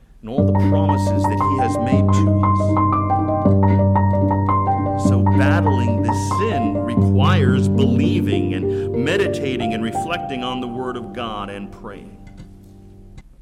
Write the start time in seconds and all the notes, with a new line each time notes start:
0.38 G2 D5
0.55 A#5
0.63 D4
0.72 D5
0.89 A#5
1.07 D5
1.16 D4
1.24 A#5
1.41 C6
1.59 G5
1.68 D4
1.75 D5
1.92 G2 D#5
2.08 C6
2.18 D#4
2.27 D#5
2.43 C6
2.60 D#5
2.68 D#4
2.77 C6
2.92 D6
3.10 G5
3.19 D#4
3.28 D#5
3.45 G2 D5
3.63 A#5
3.70 D4
3.79 D5
3.96 A#5
4.13 D5
4.21 D4
4.31 A#5
4.49 C6
4.67 G5
4.78 D4
4.86 D5
5.05 G2 D5
5.26 A#5
5.35 D4
5.45 D5
5.66 A#5
5.88 D5
5.98 D4
6.09 A#5
6.31 C6
6.52 F5
6.63 D4
6.75 D5
6.97 G2
7.22 D3
7.48 G3
7.75 A#3
8.04 D4
8.32 F4
8.62 G4
8.94 A#4
9.26 D5
9.60 F5
9.95 G5